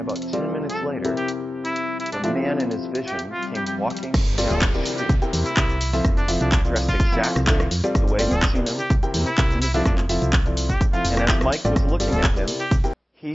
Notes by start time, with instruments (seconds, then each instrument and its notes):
Already playing: grand piano F3 C4 E4 F4 A4 E5, ambient pad F3 C4 E5 A5
0.09 closed hi-hat
0.16 closed hi-hat
0.22 closed hi-hat
0.33 grand piano G3 C4 F4 G4 A4 D5, closed hi-hat
0.66 ambient pad G4, trumpet A4, closed hi-hat
1.05 grand piano C3 C4 E4 G4 A#4 E5, closed hi-hat
1.17 trumpet G4, closed hi-hat
1.28 closed hi-hat
1.59 ambient pad E5
1.65 trumpet E4, closed hi-hat
1.76 closed hi-hat
2.00 trumpet E4, closed hi-hat
2.06 closed hi-hat
2.12 trumpet D4, closed hi-hat
2.24 grand piano F3 C4 E4 F4 A4 E5, trumpet D4, closed hi-hat
2.60 closed hi-hat
2.71 closed hi-hat
2.83 ambient pad F3
2.95 closed hi-hat
3.08 trumpet G4, closed hi-hat
3.19 closed hi-hat, swell
3.31 trumpet F4
3.43 closed hi-hat
3.55 trumpet G4, closed hi-hat
3.66 trumpet G4, closed hi-hat
3.90 closed hi-hat
3.97 closed hi-hat
4.03 closed hi-hat
4.14 fm bass G1, kick, cross-stick, closed hi-hat, crash, downlifter, shaker
4.27 closed hi-hat, shaker
4.38 grand piano G3 C4 F4 G4 A4 D5, open hi-hat, shaker
4.50 fm bass D1, trumpet A4, closed hi-hat, shaker
4.62 kick, clap, closed hi-hat, shaker
4.74 grand piano C3 C4 E4 G4 A#4 D5, closed hi-hat, shaker
4.85 open hi-hat, shaker
4.98 trumpet G4, closed hi-hat, shaker
5.09 fm bass C2, kick, closed hi-hat, shaker
5.22 grand piano C3 C4 E4 G4 A#4 G5, closed hi-hat, shaker
5.33 fm bass E2, open hi-hat, shaker
5.46 trumpet E4, closed hi-hat, shaker
5.57 fm bass C2, grand piano C3 C4 E4 G4 A#4 E5, kick, clap, closed hi-hat, shaker
5.70 closed hi-hat, shaker
5.81 open hi-hat, shaker
5.93 grand piano F3 C4 E4 F4 A4 E5, open hi-hat, shaker
6.05 fm bass F1, kick, cross-stick, closed hi-hat, shaker
6.17 trumpet D4, closed hi-hat, shaker
6.28 grand piano F3 C4 E4 F4 A4 E5, open hi-hat, shaker
6.41 fm bass C2, trumpet D4, closed hi-hat, shaker
6.52 trumpet D4, kick, clap, closed hi-hat, shaker
6.65 grand piano F3 C4 E4 F4 A4 D5, closed hi-hat, shaker
6.76 open hi-hat, shaker
6.89 trumpet F4, kick, closed hi-hat, shaker
7.00 kick, closed hi-hat, shaker
7.12 grand piano F3 C4 E4 F4 A4 F5, closed hi-hat, shaker
7.24 open hi-hat, shaker
7.36 fm bass C2, cross-stick, closed hi-hat, shaker
7.47 grand piano F3 C4 E4 F4 A4 E5, kick, clap, closed hi-hat, shaker
7.60 cross-stick, closed hi-hat, shaker
7.71 fm bass F2, open hi-hat, shaker
7.84 grand piano G3 C4 F4 G4 A4 D5, closed hi-hat, shaker
7.95 fm bass G1, kick, cross-stick, closed hi-hat, shaker
8.08 closed hi-hat, shaker
8.19 grand piano G3 C4 F4 G4 A4 D5, open hi-hat, shaker
8.31 fm bass D1, trumpet A4, closed hi-hat, shaker
8.43 kick, clap, closed hi-hat, shaker
8.55 grand piano C3 C4 E4 G4 A#4 D5, closed hi-hat, shaker
8.66 open hi-hat, shaker
8.79 trumpet G4, closed hi-hat, shaker
8.90 fm bass C2, kick, closed hi-hat, shaker
9.03 grand piano C3 C4 E4 G4 A#4 G5, closed hi-hat, shaker
9.14 fm bass E2, open hi-hat, shaker
9.27 trumpet E4, closed hi-hat, shaker
9.38 fm bass C2, grand piano C3 C4 E4 G4 A#4 E5, kick, clap, closed hi-hat, shaker
9.50 closed hi-hat, shaker
9.62 trumpet E4, open hi-hat, shaker
9.74 grand piano F3 C4 E4 F4 A4 E5, trumpet D4, open hi-hat, shaker
9.85 fm bass F1, trumpet D4, kick, cross-stick, closed hi-hat, shaker
9.98 clap, closed hi-hat, shaker
10.09 grand piano F3 C4 E4 F4 A4 E5, open hi-hat, shaker
10.22 fm bass C2, closed hi-hat, shaker
10.33 kick, clap, closed hi-hat, shaker
10.46 grand piano F3 C4 E4 F4 A4 D5, closed hi-hat, shaker
10.57 open hi-hat, shaker
10.70 trumpet G4, kick, closed hi-hat, shaker
10.81 kick, closed hi-hat, shaker
10.93 grand piano F3 C4 E4 F4 A4 F5, trumpet F4, closed hi-hat, shaker
11.05 fm bass F1, open hi-hat, shaker
11.17 trumpet G4, cross-stick, closed hi-hat, shaker
11.28 grand piano F3 C4 E4 F4 A4 E5, trumpet G4, kick, clap, closed hi-hat, shaker
11.41 fm bass C2, cross-stick, closed hi-hat, shaker
11.52 open hi-hat, shaker
11.65 fm bass A1, grand piano G3 C4 F4 G4 A4 D5, closed hi-hat, shaker
11.76 fm bass G1, kick, cross-stick, closed hi-hat, shaker
11.89 closed hi-hat, shaker
12.00 grand piano G3 C4 F4 G4 A4 D5, open hi-hat, ride, shaker
12.12 fm bass D1, trumpet A4, closed hi-hat, shaker
12.24 kick, clap, closed hi-hat, shaker
12.36 grand piano C3 C4 E4 G4 A#4 D5, closed hi-hat, shaker
12.48 open hi-hat, ride, shaker
12.60 trumpet G4, closed hi-hat, shaker
12.71 fm bass C2, kick, closed hi-hat, shaker
12.84 grand piano C3 C4 E4 G4 A#4 G5, closed hi-hat, shaker